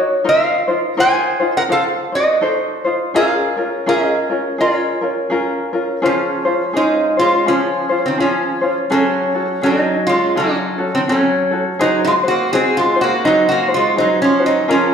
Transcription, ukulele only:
Already playing: D#4 F#4 C#5
0.24 D#4 F4 A#4 C5
0.68 D#4 F4 C5
0.97 D#4 F4 A#4 C5
1.40 D#4 F4 C5
1.68 D#4 F4 A4 C5
2.12 D#4 C5
2.41 D#4 A4 C5
2.85 D#4 F4 C5
3.14 C#4 F4 G#4 A#4
3.57 C#4 F4 A#4
3.86 C#4 F4 G#4 A#4
4.30 C#4 F4 A#4
4.58 C#4 F4 G#4 A#4
5.01 C#4 F4 A#4
5.30 C#4 F4 G#4 A#4
5.73 C#4 F4 A#4
6.02 C#4 F4 G#4 C5
6.45 C#4 F4 C5
6.73 C#4 F4 G#4 C5
7.17 C#4 F4 C5
7.46 C#4 F4 G#4 C5
7.89 C#4 F4 C5
8.18 C#4 F4 G#4 C5
8.61 C#4 F4 C5
8.90 C#4 F#4 G#4 A4
9.34 C#4 F#4 A4
9.62 C#4 F#4 G#4 A4
10.08 C#4
10.35 C#4 F#4 G#4 A4
10.78 C#4 F#4 A4
11.07 C#4 F#4 G#4 A4
11.51 C#4 F#4 A4
11.79 D#4 F#4 G#4 C5
12.23 D#4 F#4 C5
12.52 D#4 F#4 G#4 C5
12.96 D#4 F#4 C5
13.24 D#4 F#4 G#4 C5
13.68 D#4 F#4 C5
13.96 D#4 F#4 G#4 C5
14.39 D#4 F#4 C5
14.68 C#4 F4 G#4 A#4

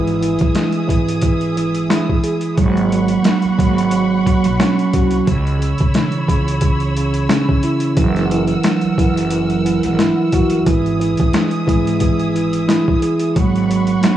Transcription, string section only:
Already playing: G#4 E5 D#6
2.58 A#3 F#5 B5 C#6
5.28 C#5 B5 E6
7.97 A#4 F#5
10.67 G#4 E5 D#6
13.36 A#3 F#5 B5 C#6

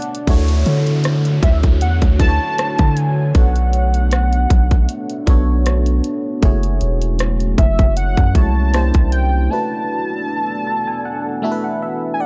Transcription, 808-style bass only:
0.28 D2
0.66 D3
1.43 D2
1.82 E2
2.02 D2
2.79 D3
3.35 B1
4.51 B1
5.27 B1
6.43 F#1
6.82 E1
7.58 F#1
7.79 F#1
8.18 F#2
8.35 C2
8.95 C2

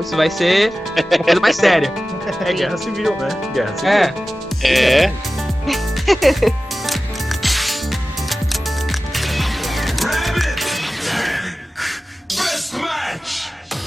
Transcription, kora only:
Already playing: E3 G3 A3 D4 E4
0.12 G3
0.37 D4
0.50 A3
0.74 E3
0.85 E4
1.23 A3
1.34 A3
1.59 G3
1.83 D4
1.96 A3
2.20 E3
2.32 E4
2.69 A3
2.80 A3
3.05 G3
3.29 D4
3.42 A3
3.67 E3
3.78 E4
4.16 A3
4.27 A3
4.65 D4
4.76 D4
5.00 C4
5.24 G4
5.38 D4
5.62 A3
5.73 A4
6.11 D4
6.22 D4
6.47 C4
6.71 G4
6.84 D4
7.09 A3
7.20 A4
7.57 D4
7.69 D4
7.93 C4
8.17 G4
8.30 D4
8.55 A3
8.66 A4
9.04 D4
9.15 D4
9.39 C4
9.64 G4
9.77 D4
10.01 A3
10.12 A4
10.50 D4
10.61 D4

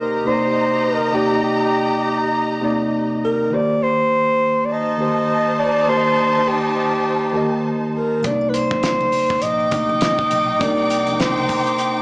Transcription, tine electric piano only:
Already playing: C3 A#3 D#4 D5
0.24 C3 A#3 D#4 D5
1.13 C3 A#3 D#4 D5
2.61 C3 A#3 D#4 D5
3.51 D#3 A#3 G4 C5
4.98 D#3 A#3 G4 C5
5.87 D#3 A#3 G4 D5
5.97 D#5
7.33 D#3 A#3 G4
7.37 D#5
8.21 C3 A#3 D4 D5
8.30 D#4
9.71 C3 A#3 D#4 D#5
10.59 C3 A#3 D4 A#4
10.67 D#4

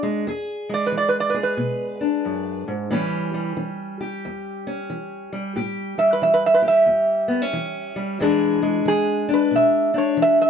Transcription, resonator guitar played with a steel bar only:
0.74 D5
0.86 B4
0.98 D5
1.09 B4
1.20 D5
1.30 B4
1.43 B4
5.99 E5
6.13 B4
6.23 E5
6.34 B4
6.46 E5
6.54 B4
6.68 E5
8.88 G#4
9.34 B4
9.56 E5
9.98 C#5
10.22 E5
10.42 E5

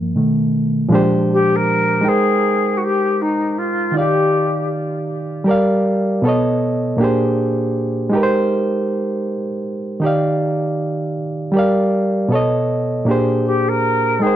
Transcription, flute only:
1.33 G4
1.56 A#4
2.08 G#4
2.77 F#4
2.84 G4
3.22 D#4
3.58 F4
3.98 G4
13.46 G4
13.69 A#4
14.22 G#4

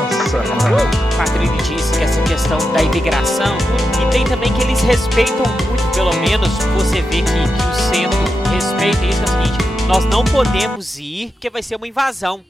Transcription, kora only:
Already playing: E3 A3 B3 A4
0.11 G4
0.26 G4
0.45 A3
0.59 B3
0.78 E4
0.92 A3
1.26 D4
1.59 G4
1.93 E3
2.26 C4
2.45 A3
2.78 G3
3.12 C4
3.45 E3
3.59 A4
3.93 C4
4.26 A3
4.60 A3
4.93 A4
5.11 C4
5.45 C4
5.78 A4
6.11 E3
6.26 A3
6.60 D4
6.93 G4
7.26 E3
7.59 B3
7.78 A3
8.11 G3
8.45 B3
8.78 E3
8.93 A4
9.26 B3
9.60 A3
9.93 A3
10.26 A4
10.45 B3

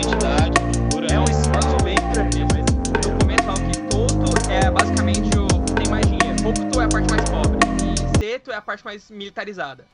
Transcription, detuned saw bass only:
Already playing: A#1
1.09 D2
1.79 A#1
2.32 A#1
2.68 F1
3.91 G#1
4.62 F2
5.15 F1
5.50 F1
6.73 G#1
7.44 F1
8.15 G1

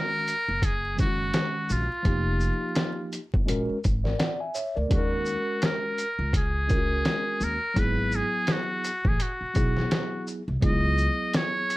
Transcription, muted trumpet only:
Already playing: A#4
0.65 G#4
1.00 F#4
1.72 F4
4.94 F#4
5.65 A#4
6.36 G#4
7.43 A#4
7.79 B4
8.16 G#4
8.52 F#4
9.08 G#4
9.22 F#4
10.64 D#5
11.36 C#5

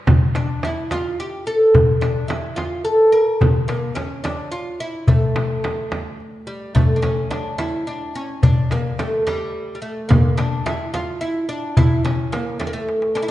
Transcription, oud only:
0.35 D4
0.65 E4
0.92 F4
1.20 G4
1.47 A4
2.01 D4
2.28 E4
2.56 F4
2.85 A4
3.12 A#4
3.68 A#3
3.95 C#4
4.24 D4
4.52 F4
4.80 E4
5.08 A3
6.47 G3
6.75 A3
6.96 D4
7.02 C#4
7.31 D4
7.58 E4
7.87 D4
8.15 C#4
8.43 D4
8.72 A#3
8.99 A3
9.27 G3
9.75 G3
9.82 A3
10.09 A#3
10.37 D4
10.66 E4
10.94 F4
11.21 E4
11.49 D4
11.77 E4
12.04 C#4
12.32 A#3
12.60 A3
12.67 A#3
12.73 A3
13.15 D4
13.22 E4

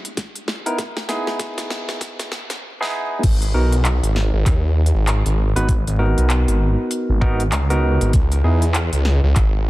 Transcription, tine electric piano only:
0.66 B3 D#4 E4 A#4
1.09 B3 D#4 E4 G#4
2.80 B3 D#4 E4 G#4
3.54 B3 D#4 F#4 A#4
5.56 B3 D#4 F#4 B4
5.99 B3 D#4 F#4 A#4
7.21 B3 D#4 F#4 A#4
7.70 B3 D#4 F#4 A#4
8.44 B3 D#4 E4 G#4

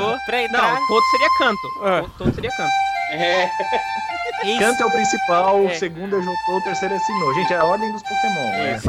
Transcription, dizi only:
Already playing: G5
0.35 G5
0.59 C6
2.48 G5
2.95 F5
3.19 G5
3.34 C6
3.40 A5
3.63 G5
4.09 F5
4.31 G5
4.38 A5
4.43 G5
6.11 C6
6.20 A5
6.65 G5
6.89 A5
7.10 C6
7.34 A5
8.05 G5
8.52 F5
8.74 G5

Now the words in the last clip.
Jotô pra entrar. Não, todo seria canto. É. Todo, todo seria canto. É, Isso. Canto é o principal, É. o segundo é Jotô, o terceiro é Sinnoh. Gente, é a ordem dos Pokémon. É Isso.